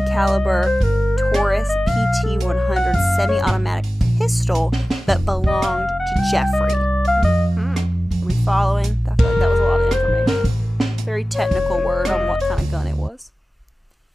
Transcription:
Already playing: C2 D#5
0.27 closed hi-hat
0.63 C5, open hi-hat
0.80 G1 A#4, kick, open hi-hat
1.17 C5
1.34 D5, cross-stick, closed hi-hat
1.69 D#5
1.87 B1 F5, kick, open hi-hat
2.23 A4
2.40 C#5, closed hi-hat
2.76 F#5, open hi-hat
2.93 F#1 F5, kick, open hi-hat
3.29 C#5
3.46 G#1, cross-stick, closed hi-hat
3.84 open hi-hat
4.00 A#1, kick, open hi-hat
4.55 closed hi-hat
4.72 snare
4.89 muted upright bass stroke, snare, open hi-hat
5.08 F1, kick, open hi-hat
5.44 D#5, kick
5.62 F5, cross-stick, closed hi-hat
6.00 F#5
6.16 C2 G5, kick, open hi-hat
6.53 D#5
6.69 D5, closed hi-hat
7.05 F5, open hi-hat
7.23 F2 D#5, kick, open hi-hat
7.76 cross-stick, closed hi-hat
8.11 F2, open hi-hat
8.29 A#1, kick, open hi-hat
8.84 closed hi-hat
9.19 A#4, kick, ride
9.36 F1
9.91 C5, cross-stick, closed hi-hat
10.08 A1
10.26 G1 A#4, snare, open hi-hat
10.44 A1, kick, open hi-hat
10.80 snare
10.98 closed hi-hat
11.34 C#5, open hi-hat
11.51 F1, kick, open hi-hat
12.05 D#5, cross-stick, closed hi-hat
12.40 C#5, open hi-hat
12.58 D2, kick, open hi-hat

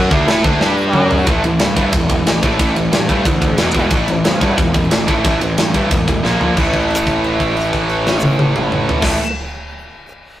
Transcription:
Already playing: F#2 F#3 C#4 F#4
0.11 D2 D3 A3 D4, kick
0.28 A2 A3 E4 A4, snare, crash
0.44 D2 D3 A3 D4, kick
0.60 G2 G3 D4 G4, snare
0.93 F#2 F#3 C#4 F#4, mid tom
1.11 floor tom
1.27 A1 A2 E3 A3, kick, ride
1.44 A1 A2 E3, ride
1.60 G2 A2 E3, snare, ride
1.76 G2 A2 E3 A3, kick, ride
1.93 E1 A2 E3, kick, ride
2.10 A2 E3, kick, ride
2.26 A1 A2 E3, snare, ride
2.42 A1 A2 E3 A3, kick, ride
2.59 A1 A2 E3 A3, kick, ride
2.75 A1 A2 E3, ride
2.92 G2 A2 E3, snare, ride
3.08 G2 A2 E3 A3, kick, ride
3.25 D2 A2 E3, kick, ride
3.41 A2 E3, kick, ride
3.57 E1 E2 B2 E3, snare, ride
3.74 E1 E2 B2 E3, kick, ride
3.90 A1 A2 E3 A3, kick, ride
4.08 A1 A2 E3, ride
4.24 G2 A2 E3, snare, ride
4.41 G2 A2 E3 A3, kick, ride
4.58 E1 A2 E3, kick, ride
4.74 A2 E3, kick, ride
4.91 A1 A2 E3, snare, ride
5.08 A1 A2 E3 A3, kick, ride
5.25 A1 A2 E3 A3, kick, ride
5.41 A1 A2 E3, ride
5.58 G2 A2 E3, snare, ride
5.74 G2 A2 E3 A3, kick, ride
5.91 E1 A2 E3, kick, ride
6.08 A2 E3, kick, ride
6.23 A#1 A#2 F3 A#3, snare
6.40 A#1 A#2 F3 A#3, floor tom
6.56 A1 A2 E3, kick, crash
6.60 A3
6.74 kick, crash
6.90 crash
7.07 kick, crash
7.24 crash
7.40 kick, crash
7.57 crash
7.73 kick, crash
7.89 crash
8.07 snare
8.23 high tom
8.39 high tom
8.56 mid tom
8.72 mid tom
8.89 floor tom
9.02 A1 A2 E3, kick, snare, crash
9.06 A3

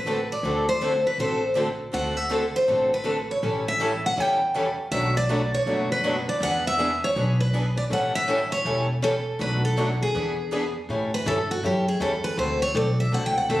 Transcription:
Already playing: A1 B4
0.06 D3 A3 C4 F#4 A4
0.32 D5
0.43 D2 D3 A3 C4 F#4 A4
0.69 C5
0.81 D3 A3 C4 F#4 A4
1.07 B4
1.18 A1 D3 A3 C4 F#4 A4 C5
1.56 D3 A3 C4 F#4 A4
1.92 D2 D3 A3 C4 F#4 A4 F#5
2.17 E5
2.31 D3 A3 C4 F#4 A4
2.56 C5
2.67 A1 D3 A3 C4 F#4 A4
2.94 B4
3.04 D3 A3 C4 F#4 A4
3.31 C#5
3.43 A1 E3 G3 C#4 E4 A4
3.68 E5
3.80 E3 G3 C#4 E4 A4
4.06 F#5
4.17 E2 E3 G3 C#4 E4 A4 G5
4.55 E3 G3 C#4 E4 A4
4.91 B1 B2 F#3 A3 D4 F#4 B4 E5
5.17 D5
5.29 B2 F#3 A3 D4 F#4 B4
5.54 C#5
5.66 F#1 B2 F#3 A3 D4 F#4 B4
5.92 B4
6.04 B2 F#3 A3 D4 F#4 B4
6.29 D5
6.40 E2 E3 B3 D4 G#4 B4 F#5
6.67 E5
6.78 E3 B3 D4 G#4 B4
7.04 C#5
7.16 B1 E3 B3 D4 G#4 B4
7.40 B4
7.53 E3 B3 D4 G#4 B4
7.77 D5
7.90 A1 E3 G3 C#4 E4 A4 F#5
8.15 E5
8.27 E3 G3 C#4 E4 A4
8.52 C#5
8.65 E1 E3 G3 C#4 E4 A4
9.02 E3 G3 C#4 E4 A4
9.39 B1 B2 F#3 A3 D4 F#4 B4
9.65 A4
9.76 B2 F#3 A3 D4 F#4 B4
10.03 G#4
10.15 E2 E3 B3 D4 G#4 B4
10.52 E3 B3 D4 G#4 B4
10.89 A2 E3 G3 C#4 E4 A4
11.14 B4
11.26 G2 E3 G3 C#4 E4 A4
11.51 F#4
11.63 F#2 E3 G3 C#4 E4 G4 A4
11.88 G#4
12.00 E2 E3 G3 C#4 E4 A4
12.24 B4, muted upright bass stroke
12.37 D2 D3 A3 C4 F#4 A4 C5
12.62 C#5
12.74 B1 D3 A3 C4 F#4 A4 D5
13.00 E5
13.12 C2 D3 A3 C4 F#4 A4 F#5
13.26 G5
13.38 F#5
13.49 G1 D3 A3 C4 F#4 A4 E5

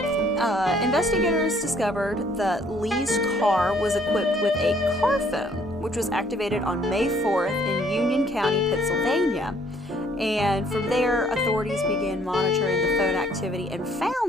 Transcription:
Already playing: F1 F2
0.03 D5
0.17 G#3 A#3 C4 D#4
0.66 F1 F2 G#4
0.98 A#4
1.14 G#3 A#3 C4 D#4
1.63 F1 F2
2.12 G#3 A#3 C4 D#4
2.60 F1
2.91 G#4
3.08 G#3 A#3 C4 D#4 A#4
3.41 D#5
3.57 F1
4.06 G#3 A#3 C4 D#4
4.54 F1
5.03 G#3 A#3 C4 D#4
5.52 F1
6.01 G#3 A#3 C4 D#4
6.50 C2 C3
6.83 A4
6.98 F3 A#3 C4 D4 A#4
7.47 G1 C5
7.79 D5
7.96 F3 A#3 C4 D4
8.43 G1 A4
8.75 A#4
8.92 F3 A#3 C4 D4
9.41 G1
9.89 F3 A#3 C4 D4
10.38 G1 G2
10.71 A4
10.82 F3 A4
10.87 A#3 C4 D4 A#4
11.35 G1 C5
11.69 D5
11.84 F3 A#3 C4 D4
12.33 G1 A4
12.66 A#4
12.82 F3 A#3 C4 D4
13.30 G1 G2
13.79 F3 A#3 C4 D4

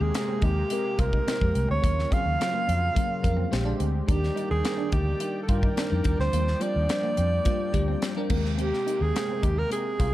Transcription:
Already playing: C3 G#3 A#3 C4 G4 A#4 G5
0.01 D#2 G#4, muted clean electric guitar stroke
0.14 G#3 C4 G4 A4, muted clean electric guitar stroke, snare, closed hi-hat
0.23 A#4
0.29 C4
0.42 D#2 D#4 G4, kick, closed hi-hat
0.70 G#3 C4 G4 A#4, muted clean electric guitar stroke, closed hi-hat
0.99 C2 G#3 C4 F4 G4 A#4, kick, closed hi-hat
1.13 D#4, kick
1.27 D#4, snare, closed hi-hat
1.41 F2 G#3 C4 G4 C5, kick
1.55 C2, muted clean electric guitar stroke, closed hi-hat
1.69 D2 C4 C#5
1.82 D#2 C#3 F#3 A#3 C#4 F4 A#4, kick, closed hi-hat
1.99 snare
2.10 F#3 C4 C#4 F4 G#4 F5, kick, closed hi-hat
2.26 D#2, muted clean electric guitar stroke
2.39 F#3 C#4 F4 A#4, muted clean electric guitar stroke, snare, closed hi-hat
2.53 A#3
2.67 F2 C#4, closed hi-hat
2.95 F#3 A#3 C#4 F4 A#4, kick, closed hi-hat
3.22 F2 F#3 C#4 F4 A#4, muted clean electric guitar stroke, kick, closed hi-hat
3.37 C4
3.51 A#1 D3 G#3 C4 D4 G4 C5, muted clean electric guitar stroke, snare, closed hi-hat
3.64 G#3 D4 G4 C5
3.79 D2 C4, closed hi-hat
4.06 D#2 D#3 G3 A#3 D4 D#4 G4 A#4 D5 G5, kick, closed hi-hat
4.24 snare
4.34 G3 D4 D#4 A#4, closed hi-hat
4.50 D#2 G#4, muted clean electric guitar stroke
4.63 G3 D4 D#4 A#4, muted clean electric guitar stroke, snare, closed hi-hat
4.78 D4
4.92 D2 D#4 G4, kick, closed hi-hat
5.20 G3 D4 D#4 A#4, muted clean electric guitar stroke, closed hi-hat
5.43 A4
5.47 G2 G3 D4 D#4 F4 A#4, kick, closed hi-hat
5.63 D#4, kick
5.77 D4, snare, closed hi-hat
5.89 F2 G3 D4 D#4 A#4
6.03 D#2 F3 G3 D4 F4 A#4, muted clean electric guitar stroke, kick, closed hi-hat
6.19 D2 C4 C5, snare
6.33 D#2 A#3, closed hi-hat
6.47 snare
6.60 G3 C4 D4 F4 A#4 D5, closed hi-hat
6.76 D#2, muted clean electric guitar stroke
6.88 G3 D4 F4 C5, muted clean electric guitar stroke, snare, closed hi-hat
7.03 A#3
7.17 F2 C4, closed hi-hat
7.44 G3 A#3 D4 F4 C5, kick, closed hi-hat
7.72 D2 G3 D4 F4 G4, muted clean electric guitar stroke, kick, closed hi-hat
7.88 C4
8.02 muted clean electric guitar stroke, snare, closed hi-hat
8.16 G3 D4 F4 A#4
8.29 D#2 C3 G#3 A#3 C4 G4 A#4, kick, crash
8.45 snare
8.58 C4 G4, closed hi-hat
8.74 snare
8.86 G#3 C4 D#4 G4 A#4, closed hi-hat
9.00 D#2 G#4, muted clean electric guitar stroke
9.14 G#3 C4 G4 A#4, muted clean electric guitar stroke, snare, closed hi-hat
9.29 C4
9.43 D#2 D#4 G4, kick, closed hi-hat
9.59 A#4
9.69 G#3 C4 G4 G#4 A#4, muted clean electric guitar stroke, closed hi-hat
9.99 C2 G#3 C4 F4 A#4 G5, kick, closed hi-hat

